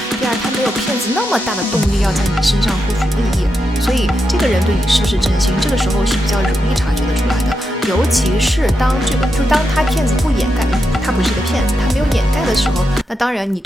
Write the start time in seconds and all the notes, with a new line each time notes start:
Already playing: B3 F#4 B4 D#5 A#5, riser
0.12 snare, closed hi-hat
0.23 snare
0.33 snare, closed hi-hat
0.44 snare, closed hi-hat, low woodblock
0.54 snare, closed hi-hat
0.66 snare, low woodblock
0.76 snare, open hi-hat
0.87 snare
1.62 high tom
1.73 mid tom
1.83 G#1 B3 G#4 A#4, kick, closed hi-hat, crash, sub drop
1.97 A#4
2.04 closed hi-hat
2.16 G#5, snare
2.21 D#5
2.26 G#1, closed hi-hat
2.37 low woodblock
2.47 F#1, open hi-hat
2.69 G#1, snare, closed hi-hat
2.90 closed hi-hat
3.02 low woodblock
3.12 closed hi-hat
3.33 G#1, kick, open hi-hat
3.44 A#1
3.55 closed hi-hat
3.76 closed hi-hat
3.87 A1, snare, low woodblock
3.97 closed hi-hat
4.09 B1, low woodblock
4.19 open hi-hat
4.40 snare, closed hi-hat
4.52 D#2
4.62 closed hi-hat
4.73 G#1
4.83 closed hi-hat
5.04 kick, open hi-hat
5.16 B1
5.26 G#1, kick, closed hi-hat
5.47 closed hi-hat
5.59 snare
5.69 G#1, closed hi-hat
5.80 low woodblock
5.90 F#1, open hi-hat
6.12 G#1, snare, closed hi-hat
6.33 closed hi-hat
6.45 low woodblock
6.55 closed hi-hat
6.76 G#1, kick, open hi-hat
6.87 A#1
6.97 closed hi-hat
7.19 closed hi-hat
7.30 A1, snare, low woodblock
7.40 closed hi-hat
7.52 low woodblock
7.62 open hi-hat
7.83 snare, closed hi-hat
7.95 D#2
8.04 closed hi-hat
8.16 G#1
8.26 closed hi-hat
8.47 kick, open hi-hat
8.69 G#1 F#4 C#5, kick, closed hi-hat
8.90 closed hi-hat
9.02 snare
9.12 G#1, closed hi-hat
9.23 A#5, low woodblock
9.33 F#1, open hi-hat
9.54 G#1, snare, closed hi-hat
9.76 closed hi-hat
9.87 low woodblock
9.97 closed hi-hat
10.19 G#1, kick, open hi-hat
10.30 A#1
10.40 closed hi-hat
10.62 closed hi-hat
10.73 snare, low woodblock
10.83 closed hi-hat
10.94 B1, low woodblock
11.05 open hi-hat
11.26 snare, closed hi-hat
11.37 D#2
11.47 closed hi-hat
11.59 G#1
11.69 closed hi-hat
11.90 kick, open hi-hat
12.02 B1
12.11 G#1, kick, closed hi-hat
12.33 closed hi-hat
12.45 snare
12.54 G#1, closed hi-hat
12.66 low woodblock
12.76 F#1, open hi-hat
12.97 G#1, snare, closed hi-hat